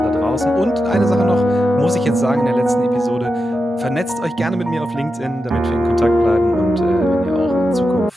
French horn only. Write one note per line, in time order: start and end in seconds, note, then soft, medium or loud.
0.00 0.40 D#4 medium
0.41 0.69 C#4 medium
0.67 0.96 A#3 medium
0.94 2.06 B3 medium
2.07 3.26 B3 medium
3.25 4.38 A#3 medium
5.51 6.55 F4 medium
6.53 6.77 D#4 medium
6.78 7.03 F4 medium
7.02 7.25 C#4 medium
7.26 7.51 D#4 medium
7.49 7.75 C#4 medium
7.73 8.00 B3 medium
7.99 8.10 G#3 medium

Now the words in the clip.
da draußen. Und eine Sache noch, muss ich jetzt sagen in der letzten Episode, vernetzt euch gerne mit mir auf LinkedIn, damit wir in Kontakt bleiben und äh, wenn ihr auch in Zukunft